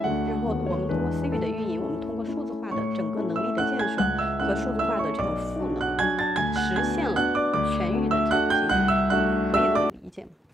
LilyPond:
\new Staff \with { instrumentName = "Grand piano" } { \time 3/4 \key a \major \tempo 4 = 148 << { fis''4. cis''8 b'4 | a'2~ a'8 r8 | <cis'' cis'''>4. <e'' e'''>8 <fis'' fis'''>8 <gis'' gis'''>8 | <fis'' fis'''>8 <e'' e'''>8 <fis'' fis'''>4 <e'' e'''>8 <cis'' cis'''>8 |
<d'' d'''>4. <fis'' fis'''>8 <gis'' gis'''>8 <a'' a'''>8 | <gis'' gis'''>8 <fis'' fis'''>8 <gis'' gis'''>4 <fis'' fis'''>8 <d'' d'''>8 | \key d \major <d'' d'''>4. <e'' e'''>8 <fis'' fis'''>8 <g'' g'''>8 | <fis'' fis'''>8 <e'' e'''>8 <fis'' fis'''>4 <e'' e'''>8 <d'' d'''>8 | } \\ { <d, a d' fis'>4 <dis, a b fis'>4 <e, gis d' e'>4 | a,4 <a cis' e'>4 <a cis' e'>4 | a,4 <a cis' e'>4 <a cis' e'>4 | cis,4 <a cis' e'>4 <a cis' e'>4 |
b,,4 <fis d' fis'>4 <fis d' fis'>4 | d,4 <b d' fis'>4 <b d' fis'>4 | d,4 <a d' fis'>4 <a d' fis'>4 | c,4 <a d' fis'>4 <a d' fis'>4 | } >> }